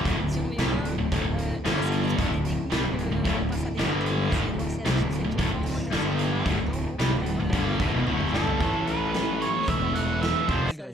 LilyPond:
<<
  \new Staff \with { instrumentName = "Lead electric guitar" } { \time 4/4 \key a \dorian \tempo 4 = 112 r1 | r1 | r1 | r2. r8 a'8~ |
a'8 b'4 cis''8 e''8 fis''8 e''8 c''8 | }
  \new Staff \with { instrumentName = "Steel-string acoustic guitar" } { \time 4/4 \key a \dorian r1 | r1 | r1 | r1 |
<a, e a cis' e' a'>4 <a cis' e' a'>8 <a cis' e' a'>8 <a, e a cis' e' a'>4 <a cis' e' a'>8 <c' f' a'>8 | }
  \new Staff \with { instrumentName = "Distorted electric guitar" } { \clef bass \time 4/4 \key a \dorian <d, a,>16 <d, a,>8 r16 <c g>16 <d, a,>8 <d, a,>16 <d, a,>16 <d, a,>8 r16 <g, d g>4 | <d, a,>16 <d, a,>8 r16 <c g>16 <d, a,>8 <d, a,>16 <d, a,>16 <d, a,>8 r16 <g, d g>4 | <d, a,>16 <d, a,>8 r16 <c g>16 <d, a,>8 <d, a,>16 <d, a,>16 <d, a,>8 r16 <g, d g>4 | <d, a,>16 <d, a,>8 r16 <c g>16 <d, a,>8 <d, a,>16 <g, d g>8 <d, a,>16 <e, b,>16 <d, a, d>8 <g, d g>8 |
<a, e a>4. <a, e a>4. <a, e a>8 <f, c f>8 | }
  \new Staff \with { instrumentName = "Overdriven electric guitar" } { \clef bass \time 4/4 \key a \dorian <d, a,>16 <d, a,>8 r16 <c g>16 <d, a,>8 <d, a,>16 <d, a,>16 <d, a,>8 r16 <g, d g>4 | <d, a,>16 <d, a,>8 r16 <c g>16 <d, a,>8 <d, a,>16 <d, a,>16 <d, a,>8 r16 <g, d g>4 | <d, a,>16 <d, a,>8 r16 <c g>16 <d, a,>8 <d, a,>16 <d, a,>16 <d, a,>8 r16 <g, d g>4 | <d, a,>16 <d, a,>8 r16 <c g>16 <d, a,>8 <d, a,>16 <g, d g>8 <d, a,>16 <e, b,>16 <d, a, d>8 <g, d g>8 |
<a, e a>2.~ <a, e a>8 <f, c f>8 | }
  \new Staff \with { instrumentName = "Fingered electric bass" } { \clef bass \time 4/4 \key a \dorian d,,16 d,,8 r16 c,16 d,,8 d,,16 d,,16 d,,8 r16 g,,4 | d,,16 d,,8 r16 c,16 d,,8 d,,16 d,,16 d,,8 r16 g,,4 | d,,16 d,,8 r16 c,16 d,,8 d,,16 d,,16 d,,8 r16 g,,4 | d,,16 d,,8 r16 c,16 d,,8 d,,16 g,,8 d,,16 e,,16 d,,8 g,,8 |
a,,2 e,,4. f,,8 | }
  \new DrumStaff \with { instrumentName = "Drums" } \drummode { \time 4/4 <hh bd>8 hh8 <hh sn>8 hh8 <hh bd>8 hh8 <hh sn>8 hh8 | <hh bd>8 hh8 <hh sn>8 hh8 <hh bd>8 hh8 <hh sn>8 hh8 | <hh bd>8 hh8 <hh sn>8 hh8 <hh bd>8 hh8 <hh sn>8 hh8 | <hh bd>8 hh8 <hh sn>8 hh8 <hh bd>8 <hh bd>8 tommh16 toml16 sn16 tomfh16 |
<hh bd>8 hh8 <hh sn>8 hh8 <hh bd>8 hh8 <hh sn>8 <hh bd>8 | }
>>